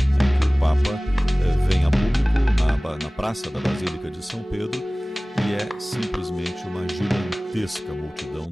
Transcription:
0.00 0.84 C#2 medium
0.00 2.77 A3 medium
0.00 2.78 F#4 medium
0.00 2.81 F#4 medium
0.20 snare loud
0.42 finger snap medium
0.42 closed hi-hat medium
0.85 closed hi-hat medium
1.06 1.73 F#1 loud
1.18 finger snap medium
1.18 closed hi-hat soft
1.28 closed hi-hat medium
1.71 1.94 C#2 medium
1.71 closed hi-hat medium
1.93 2.16 E1 loud
1.93 snare loud
2.14 2.78 A1 loud
2.14 cross-stick medium
2.14 closed hi-hat medium
2.26 cross-stick medium
2.36 cross-stick medium
2.47 cross-stick medium
2.58 closed hi-hat medium
2.69 cross-stick medium
2.79 3.45 F#1 loud
2.79 8.46 A3 medium
2.79 8.46 F#4 medium
2.79 8.46 A4 medium
3.01 closed hi-hat medium
3.44 4.29 C#2 medium
3.44 closed hi-hat medium
3.55 snare soft
3.65 snare loud
3.87 finger snap medium
3.87 closed hi-hat medium
4.30 closed hi-hat medium
4.52 5.18 F#1 loud
4.73 closed hi-hat medium
5.16 6.01 C#2 medium
5.16 closed hi-hat medium
5.38 snare loud
5.59 closed hi-hat medium
5.71 finger snap medium
5.93 snare soft
6.03 closed hi-hat medium
6.14 finger snap medium
6.24 6.91 F#1 loud
6.46 closed hi-hat medium
6.89 7.74 C#2 medium
6.89 closed hi-hat medium
7.00 snare soft
7.11 snare loud
7.32 finger snap medium
7.32 closed hi-hat medium
7.75 closed hi-hat medium
7.97 8.46 F#1 loud
8.19 closed hi-hat medium

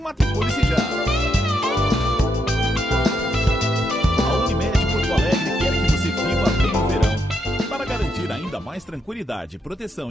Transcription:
0.19 0.50 G1 medium
0.19 0.85 A3 medium
0.19 0.85 D4 medium
0.19 0.85 F4 medium
0.19 0.86 G4 medium
0.19 0.86 B4 medium
0.19 0.28 G5 loud
0.19 kick loud
0.19 closed hi-hat medium
0.34 closed hi-hat medium
0.43 0.49 E5 medium
0.49 1.03 F5 loud
0.49 closed hi-hat medium
0.63 0.73 C2 medium
0.63 kick medium
0.63 closed hi-hat medium
0.77 snare loud
0.77 tambourine medium
0.90 1.56 A3 medium
0.90 1.56 D4 medium
0.90 1.57 F4 medium
0.90 1.57 G4 medium
0.90 0.98 C#5 medium
0.90 closed hi-hat medium
0.98 1.60 D5 medium
1.05 1.26 B1 medium
1.05 1.53 E5 medium
1.05 open hi-hat medium
1.20 closed hi-hat soft
1.34 1.54 G2 medium
1.34 kick medium
1.34 closed hi-hat medium
1.48 closed hi-hat medium
1.53 1.63 D5 medium
1.62 2.15 A3 medium
1.62 2.15 D4 medium
1.62 2.15 F4 medium
1.62 2.15 G4 medium
1.62 1.70 A#4 medium
1.62 2.16 D5 medium
1.62 closed hi-hat medium
1.70 2.19 B4 medium
1.77 1.87 G1 medium
1.77 closed hi-hat soft
1.90 2.11 B1 loud
1.90 snare loud
1.90 tambourine medium
2.05 closed hi-hat soft
2.19 2.39 A1 medium
2.19 2.84 A3 medium
2.19 2.84 C4 medium
2.19 2.84 E4 medium
2.19 2.85 G4 medium
2.19 2.26 A4 medium
2.19 kick medium
2.19 closed hi-hat medium
2.26 2.88 B4 medium
2.34 closed hi-hat soft
2.48 2.77 A1 medium
2.48 2.77 G5 loud
2.48 closed hi-hat medium
2.62 snare soft
2.62 closed hi-hat soft
2.77 3.35 F5 medium
2.77 closed hi-hat medium
2.90 3.01 B1 medium
2.90 3.43 E3 medium
2.90 3.42 A3 medium
2.90 3.42 C4 medium
2.90 3.43 G4 medium
2.90 3.43 B4 medium
2.90 closed hi-hat medium
3.05 snare loud
3.05 tambourine medium
3.19 closed hi-hat soft
3.33 3.53 A1 medium
3.33 3.87 E5 medium
3.33 open hi-hat medium
3.47 4.12 A3 medium
3.47 4.12 C4 medium
3.47 4.12 E4 medium
3.47 4.13 G4 medium
3.47 4.13 B4 medium
3.47 kick medium
3.47 closed hi-hat soft
3.61 3.81 A2 loud
3.61 closed hi-hat loud
3.76 closed hi-hat medium
3.90 4.43 D5 medium
3.90 closed hi-hat medium
4.03 4.14 E2 medium
4.03 kick loud
4.03 closed hi-hat medium
4.17 4.38 C2 medium
4.17 4.70 A3 medium
4.17 4.70 C4 medium
4.17 4.70 E4 medium
4.17 4.70 G4 medium
4.17 4.25 B4 medium
4.17 snare loud
4.17 tambourine medium
4.25 4.74 C5 loud
4.32 closed hi-hat soft
4.46 4.66 E1 medium
4.46 closed hi-hat medium
4.61 closed hi-hat soft
4.74 5.05 F1 medium
4.74 5.40 G3 medium
4.74 5.40 C4 medium
4.74 5.40 E4 medium
4.74 5.40 F4 medium
4.74 5.41 A4 medium
4.74 5.05 F5 medium
4.74 kick loud
4.74 closed hi-hat medium
4.89 snare soft
4.89 closed hi-hat medium
5.03 5.18 G5 medium
5.03 closed hi-hat medium
5.17 5.28 A1 medium
5.17 5.61 A5 loud
5.17 kick medium
5.17 closed hi-hat medium
5.32 snare loud
5.32 tambourine medium
5.45 6.11 G3 medium
5.45 6.11 C4 medium
5.45 6.11 F4 medium
5.45 6.12 A4 medium
5.45 closed hi-hat medium
5.60 5.91 F1 loud
5.60 6.71 F5 medium
5.60 open hi-hat medium
5.75 closed hi-hat medium
5.88 6.09 F2 loud
5.88 kick medium
5.88 closed hi-hat loud
6.03 snare soft
6.03 closed hi-hat medium
6.17 6.69 G3 medium
6.17 6.69 C4 medium
6.17 6.70 F4 medium
6.17 6.24 B4 medium
6.17 closed hi-hat medium
6.25 6.73 C5 medium
6.31 6.41 F1 medium
6.31 closed hi-hat soft
6.45 6.65 A1 loud
6.45 snare loud
6.45 tambourine medium
6.60 kick medium
6.60 closed hi-hat soft
6.73 6.94 F#1 medium
6.73 7.02 G3 medium
6.73 7.02 C4 medium
6.73 7.02 E4 medium
6.73 7.03 F4 medium
6.73 7.03 A4 loud
6.73 closed hi-hat medium
6.89 closed hi-hat soft
7.03 7.32 G1 loud
7.03 7.12 G5 loud
7.03 kick loud
7.03 closed hi-hat medium
7.17 closed hi-hat soft
7.31 7.87 F5 loud
7.31 closed hi-hat medium
7.45 7.55 G1 medium
7.45 7.97 B3 medium
7.45 7.97 D4 medium
7.45 7.97 F4 medium
7.45 7.97 G4 medium
7.45 7.98 A4 medium
7.45 closed hi-hat soft
7.59 snare loud
7.59 tambourine medium
7.73 closed hi-hat soft
7.87 8.08 A1 medium
7.87 7.97 A3 medium
7.87 7.97 F4 medium
7.87 7.97 A4 loud
7.87 8.44 E5 medium
7.87 open hi-hat medium
8.02 8.67 B3 medium
8.02 8.67 D4 medium
8.02 8.67 E4 medium
8.02 8.67 F4 medium
8.02 8.68 A4 medium
8.02 kick medium
8.02 closed hi-hat soft
8.16 8.36 G2 loud
8.16 snare medium
8.31 snare medium
8.45 8.86 D5 medium
8.45 snare medium
8.59 8.74 E2 medium
8.59 snare medium
8.73 8.93 B1 loud
8.73 8.91 A3 medium
8.73 9.25 B3 medium
8.73 9.25 D4 medium
8.73 9.25 E4 medium
8.73 8.91 F4 medium
8.73 9.25 F4 medium
8.73 8.91 A4 medium
8.73 9.25 A4 medium
8.73 snare medium
8.73 tambourine medium
8.86 8.98 C5 medium
8.86 snare medium
9.02 9.21 F#1 medium
9.02 snare medium
9.17 snare medium

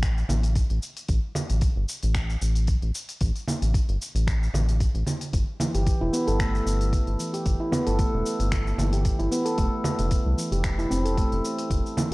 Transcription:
0.00 0.24 A1 loud
0.00 finger snap medium
0.00 kick loud
0.00 open hi-hat medium
0.00 shaker soft
0.18 shaker soft
0.29 0.64 A1 medium
0.29 low conga medium
0.29 shaker medium
0.43 open hi-hat soft
0.43 shaker soft
0.55 kick loud
0.55 open hi-hat soft
0.55 shaker soft
0.70 0.79 A1 medium
0.70 open hi-hat soft
0.83 shaker medium
0.97 open hi-hat soft
0.97 shaker soft
1.08 1.19 A1 loud
1.08 kick loud
1.08 open hi-hat soft
1.08 shaker soft
1.35 low conga medium
1.35 shaker medium
1.50 1.69 A1 medium
1.50 open hi-hat soft
1.50 shaker soft
1.61 kick loud
1.61 open hi-hat medium
1.61 shaker soft
1.76 1.85 G1 loud
1.89 shaker medium
2.03 2.36 A1 loud
2.03 open hi-hat soft
2.03 shaker soft
2.15 finger snap medium
2.15 kick loud
2.15 open hi-hat medium
2.15 shaker soft
2.30 shaker soft
2.42 2.76 A1 medium
2.42 shaker medium
2.56 open hi-hat soft
2.56 shaker soft
2.67 kick medium
2.67 open hi-hat soft
2.67 shaker soft
2.82 2.91 A1 medium
2.82 open hi-hat soft
2.95 shaker medium
3.09 open hi-hat soft
3.09 shaker soft
3.21 3.32 A1 loud
3.21 kick medium
3.21 open hi-hat medium
3.21 shaker soft
3.36 open hi-hat soft
3.36 shaker soft
3.48 low conga medium
3.48 shaker medium
3.62 3.81 A1 medium
3.62 open hi-hat soft
3.62 shaker soft
3.74 kick loud
3.74 open hi-hat medium
3.74 shaker soft
3.89 3.98 G1 loud
3.89 open hi-hat soft
4.02 shaker medium
4.15 4.48 A1 loud
4.15 open hi-hat soft
4.15 shaker soft
4.27 finger snap medium
4.27 kick loud
4.27 open hi-hat soft
4.27 shaker soft
4.43 shaker soft
4.54 4.89 A1 medium
4.54 low conga medium
4.54 shaker medium
4.69 open hi-hat soft
4.69 shaker soft
4.80 kick medium
4.80 open hi-hat soft
4.80 shaker soft
4.95 5.04 A1 medium
4.95 open hi-hat soft
5.07 low conga medium
5.07 shaker medium
5.21 open hi-hat soft
5.21 shaker soft
5.33 5.44 G1 loud
5.33 kick loud
5.33 open hi-hat medium
5.33 shaker soft
5.60 5.73 E3 medium
5.60 low conga medium
5.60 shaker medium
5.75 5.93 G1 medium
5.75 5.86 G4 medium
5.75 open hi-hat soft
5.75 shaker soft
5.87 kick loud
5.87 open hi-hat medium
5.87 shaker soft
6.01 6.10 E1 loud
6.01 6.13 E4 loud
6.13 6.21 B3 loud
6.13 shaker medium
6.27 6.61 G1 loud
6.27 6.38 A4 loud
6.27 open hi-hat soft
6.27 shaker soft
6.39 6.53 A3 medium
6.39 finger snap medium
6.39 kick loud
6.39 open hi-hat soft
6.39 shaker soft
6.55 shaker soft
6.66 7.01 G1 medium
6.66 shaker medium
6.81 open hi-hat soft
6.81 shaker soft
6.93 kick medium
6.93 open hi-hat medium
6.93 shaker soft
7.07 7.16 G1 medium
7.07 open hi-hat soft
7.19 7.32 E3 medium
7.19 shaker medium
7.34 7.45 G4 medium
7.34 open hi-hat soft
7.34 shaker soft
7.46 7.56 G1 medium
7.46 kick loud
7.46 open hi-hat medium
7.46 shaker soft
7.60 7.72 E4 medium
7.72 7.81 B3 loud
7.72 low conga medium
7.72 shaker medium
7.87 8.06 G1 medium
7.87 7.98 A4 loud
7.87 open hi-hat soft
7.87 shaker soft
7.98 8.13 A3 medium
7.98 kick loud
7.98 open hi-hat medium
7.98 shaker soft
8.14 8.22 E1 loud
8.26 shaker medium
8.40 8.73 G1 loud
8.40 open hi-hat soft
8.40 shaker soft
8.52 finger snap medium
8.52 kick loud
8.52 open hi-hat medium
8.52 shaker soft
8.67 shaker soft
8.78 9.13 G1 medium
8.78 8.92 E3 medium
8.78 low conga medium
8.78 shaker medium
8.93 9.04 G4 medium
8.93 open hi-hat soft
8.93 shaker soft
9.05 kick medium
9.05 open hi-hat medium
9.05 shaker soft
9.19 9.28 G1 medium
9.19 9.31 E4 medium
9.19 open hi-hat soft
9.31 9.40 B3 medium
9.31 shaker medium
9.45 9.57 A4 medium
9.45 open hi-hat soft
9.45 shaker soft
9.58 9.69 F1 loud
9.58 9.72 A3 medium
9.58 kick loud
9.58 open hi-hat medium
9.58 shaker soft
9.84 low conga medium
9.84 shaker medium
9.99 10.18 F1 medium
9.99 open hi-hat soft
9.99 shaker soft
10.11 kick loud
10.11 open hi-hat medium
10.11 shaker soft
10.26 10.35 C2 loud
10.37 10.51 E3 medium
10.37 shaker medium
10.52 10.85 F1 loud
10.52 10.64 G4 medium
10.52 open hi-hat soft
10.52 shaker soft
10.64 finger snap medium
10.64 kick loud
10.64 open hi-hat medium
10.64 shaker soft
10.78 10.90 E4 medium
10.78 shaker soft
10.90 11.26 F1 medium
10.90 10.99 C4 loud
10.90 shaker medium
11.05 11.16 A4 medium
11.05 open hi-hat soft
11.05 shaker soft
11.17 11.31 A3 medium
11.17 kick loud
11.17 open hi-hat medium
11.17 shaker soft
11.32 11.41 F1 medium
11.32 open hi-hat soft
11.45 shaker medium
11.58 open hi-hat soft
11.58 shaker soft
11.70 11.81 F1 loud
11.70 kick medium
11.70 open hi-hat medium
11.70 shaker soft
11.86 shaker soft
11.97 12.10 E3 medium
11.97 low conga medium
11.97 shaker medium

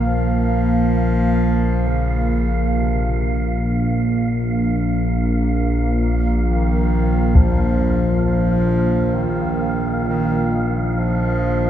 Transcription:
0.00 11.70 A#1 medium
0.00 11.70 A#3 medium
0.00 11.70 F4 medium
0.00 7.87 F5 medium
0.00 11.70 F5 medium
0.07 1.89 F3 loud
1.88 2.79 C#3 medium
2.77 3.46 C3 medium
6.43 7.36 D#3 medium
7.35 8.25 F3 medium
7.35 taiko medium
7.62 11.70 D#5 medium
8.25 9.16 F3 medium
9.15 10.06 D#3 medium
10.08 10.67 D#3 medium
10.97 11.70 F3 loud

